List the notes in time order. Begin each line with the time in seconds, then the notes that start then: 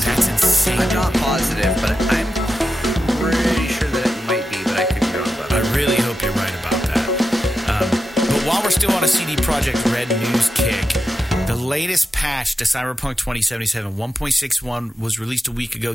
Already playing: G#1
0.06 A3 F#4 E5, snare, closed hi-hat
0.17 F#3, snare, closed hi-hat, ride
0.42 G#1 F#3 A3 F#4 E5, closed hi-hat, ride
0.54 closed hi-hat
0.66 F#3, closed hi-hat, ride
0.79 F#3, snare
0.90 A3 F#4 E5, closed hi-hat, ride
1.03 kick, closed hi-hat
1.14 E1, snare, closed hi-hat, ride
1.27 E3 A3 F#4 E5
1.38 F#1, snare, closed hi-hat, ride
1.51 closed hi-hat
1.63 F#3 A3 F#4 E5, kick, closed hi-hat, ride
1.76 snare
1.87 A3, kick, closed hi-hat, ride
1.99 A3 F#4 E5, snare, closed hi-hat
2.11 E4, snare, closed hi-hat, ride
2.36 G#1 A3 F#4 E5, closed hi-hat, ride
2.48 snare, closed hi-hat
2.60 E1 E4, closed hi-hat, ride
2.84 A3 F#4 E5, snare, closed hi-hat, ride
2.96 F#1 E3, kick, closed hi-hat
3.08 B1 B3, snare, closed hi-hat, ride
3.21 F#3 A3 F#4 E5
3.32 snare, closed hi-hat, ride
3.39 snare, ride
3.44 F#3, snare, closed hi-hat, ride
3.51 snare, ride
3.57 B3 F#4 C#5, kick, closed hi-hat, ride
3.70 snare
3.81 kick, closed hi-hat, ride
3.93 B3 F#4 C#5, snare, closed hi-hat
4.05 snare, closed hi-hat, ride
4.29 B3 F#4 C#5, closed hi-hat, ride
4.42 closed hi-hat
4.53 closed hi-hat, ride
4.66 snare
4.77 B3 F#4 C#5, closed hi-hat, ride
4.90 kick, closed hi-hat
5.02 snare, closed hi-hat, ride
5.14 B3 F#4 C#5
5.25 snare, closed hi-hat, ride
5.38 closed hi-hat
5.50 B3 F#4 C#5, kick, closed hi-hat, ride
5.63 snare
5.74 kick, closed hi-hat, ride
5.87 B3 F#4 C#5, snare, closed hi-hat
5.98 snare, closed hi-hat, ride
6.23 B3 F#4 C#5, closed hi-hat, ride
6.35 snare, closed hi-hat
6.47 closed hi-hat, ride
6.71 B3 F#4 C#5, snare, closed hi-hat, ride
6.84 kick, closed hi-hat
6.95 snare, ride
7.08 B3 F#4 C#5
7.19 snare, closed hi-hat, ride
7.32 snare, ride
7.44 B3 F#4 C#5, kick, ride
7.56 snare
7.68 kick, closed hi-hat, ride
7.80 B3 F#4 C#5, snare
7.92 snare, ride
8.16 B3 F#4 C#5, snare, closed hi-hat, ride
8.22 snare, ride
8.29 snare, ride
8.35 snare, ride
8.40 ride
8.53 snare
8.64 B3 F#4 C#5, ride
8.77 kick
8.89 snare, ride
9.01 B3 F#4 C#5
9.13 snare, closed hi-hat, ride
9.26 closed hi-hat
9.37 B3 F#4 C#5, kick, ride
9.50 snare
9.61 kick, ride
9.74 B3 F#4 C#5, snare
9.85 snare, ride
10.10 B3 F#4 C#5, ride
10.23 snare
10.34 snare, ride
10.58 B3 F#4 C#5, kick, ride
10.71 snare
10.82 kick, ride
10.95 B3 F#4 C#5, kick, ride
11.07 snare
11.19 kick, ride
11.31 F#1 F#3 A3 F#4 E5, kick, floor tom, ride bell